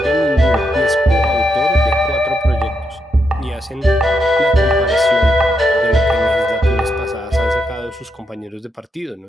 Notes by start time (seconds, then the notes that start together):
0.03 A4 D5
0.21 bombo rim
0.36 B4 E5, bombo low
0.54 G4 B4, bombo rim
0.73 B4 D5
0.77 A4
1.06 D5 G5, bombo low
1.24 bombo rim
1.75 bombo low
1.92 bombo rim
2.28 bombo rim
2.45 bombo low
2.62 bombo rim
3.14 bombo low
3.31 bombo rim
3.82 G4 D5, bombo low
4.01 B4 E5, bombo rim
4.19 B4 E5
4.36 bombo rim
4.53 G4 D5, bombo low
4.71 bombo rim
4.86 B4 E5
5.22 bombo low
5.41 bombo rim
5.58 A4 D5
5.92 B4 E5, bombo low
6.10 bombo rim
6.44 bombo rim
6.62 G4 B4, bombo rim, bombo low
6.79 bombo rim
7.31 B4 E5, bombo low